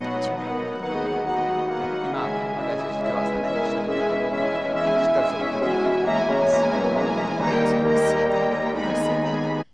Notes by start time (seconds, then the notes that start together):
Already playing: B1 B2 F#3 B3 D#4 F#4 C#5 D#5 F#5
0.04 B3 F#4 F#5
0.15 F#3 D#4 F#4 D#5
0.26 B3 F#4 F#5
0.36 F#3 B3 D#4 B4 D#5 F#5
0.47 B3 F#4 A#4 F#5
0.58 F#3 B3 D#4 D#5
0.70 B3 F#4 F#5
0.81 D#2 D#3 F#3 B3 D#4 B4 F#5
0.92 B3 F#4 G#4 D#5
1.03 F#3 D#4 F#5
1.13 B3 F#4 D#5
1.24 F#3 B3 D#4 F#4 B4 F#5
1.35 B3 F#4 D#5
1.46 F#3 D#4 F#4 F#5
1.57 B3 F#4 D#5
1.68 F#3 A#3 D#4 F#5
1.79 B3 F#4 D#5
1.91 F#3 D#4 F#5
2.02 B3 F#4 D#5
2.13 C#2 C#3 E3 G#3 C#4 E4 G#4 E5
2.24 G#3 C#4 G#5
2.35 E3 E4 E5
2.46 G#3 C#4 G#5
2.56 E3 E4 D#5 E5
2.67 G#3 C#4 G#5
2.78 E3 E4 G#4 E5
2.90 G#3 C#4 G#5
3.00 E3 G#3 C#4 E4 C#5 E5
3.10 G#3 C#4 B4 G#5
3.21 E3 G#3 E4 E5
3.33 G#3 C#4 G#5
3.42 E1 E2 E3 G#3 C#4 C#5 E5
3.53 G#3 E4 A#4 G#5
3.65 E3 C#4 E4 E5
3.77 G#3 E4 G#5
3.87 E3 G#3 C#4 G#4 E5
3.98 G#3 E4 G#5
4.09 E3 C#4 B4 C#5 E5
4.20 G#3 E4 G#5
4.30 E3 G#3 C#4 E4 C#5 E5
4.42 G#3 E4 G#5
4.52 E3 C#4 E5
4.64 G#3 E4 G#5
4.74 E3 G#3 C#4 E5
4.86 G#3 E4 G#5
4.95 E3 G#3 C#4 E4 E5
5.06 G#3 E4 G#5
5.17 E3 G#3 C#4 G#4 E5
5.29 G#3 E4 G#5
5.39 E3 G#3 C#4 C#5 E5
5.50 G#3 E4 G#5
5.61 E3 G#3 C#4 E4 F#4 E5
5.71 G#3 E4 G#5
5.83 E3 G#3 C#4 E5
5.95 G#3 E4 G#5
6.05 E1 E2 E3 G#3 A#3 C#4 E5 A#5
6.17 A#3 E4 G#5
6.28 G#3 A#3 C#4 C#5 E5 A#5
6.39 A#3 E4 G#5
6.50 G#3 A#3 C#4 G#4 E5 A#5
6.61 A#3 E4 G#5
6.72 G#3 A#3 C#4 A#4 B4 E5 A#5
6.84 A#3 E4 G#5
6.94 G#3 A#3 C#4 C#5 E5 A#5
7.06 A#3 E4 G#5
7.16 G#3 A#3 C#4 E5 A#5
7.29 A#3 E4 G#5
7.38 D#2 D#3 G3 A#3 D#4 B4 D#5 A#5
7.51 A#3 G4 A#4 G5
7.62 G3 D#4 A#5
7.73 A#3 G4 G5
7.83 G3 A#3 D#4 G4 A#4 D#5 A#5
7.96 A#3 G4 G5
8.06 G3 D#4 A#4 A#5
8.18 A#3 G4 G5
8.28 G3 A#3 D#4 G4 D#5 A#5
8.40 A#3 G4 G5
8.51 G3 A#3 D#4 A#4 A#5
8.62 A#3 G4 G5
8.74 D#3 G#3 B3 D#4 D#5 B5
8.86 B3 G#4 G#5
8.97 G#3 D#4 B5
9.09 B3 G#4 G#5
9.20 G#3 D#4 G#4 B5
9.32 B3 G#4 G#5
9.44 G#3 D#4 B4 B5
9.56 B3 G#4 G#5